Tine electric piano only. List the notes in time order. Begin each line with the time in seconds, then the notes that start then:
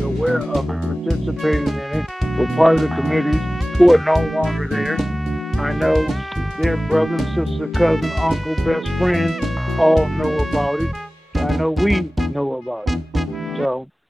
Already playing: E3 A3 D4 F#4
0.27 E3 A3 D4 F#4
0.82 E3 A3 D4 F#4
2.22 E3 A3 D4 F#4
2.49 E3 A3 D4 F#4
3.04 E3 A3 D4 F#4
4.16 E3 A3 D4 G4
4.71 E3 G3 A3 D4
5.26 E3 A3 D4 F#4
6.64 E3 A3 D4 A4
6.92 E3 A3 D4 G4
7.46 E3 A3 D4 G4
8.57 F#3 B3 E4 G#4
9.13 F#3 B3 E4 B4
9.68 F#3 B3 E4 F#4
11.35 B3 D4 E4
11.50 B3 D4 E4
11.76 B3 D4 E4
11.89 B3 D4 E4
12.17 B3 D4 E4
12.86 B3 D4 E4
13.14 B3 D4 E4
13.27 E3 A3 D4 G4